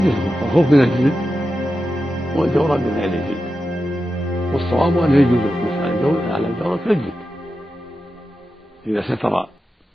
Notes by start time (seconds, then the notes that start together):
Already playing: F2 C3 F3 G3 C4 C5
3.68 F2 F3
3.87 C4
4.07 G4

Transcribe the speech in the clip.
جنس الخف الخف من الجلد والجورب من غير الجلد. والصواب أنه يجوز المسح على الجورب كالجلد إذا ستر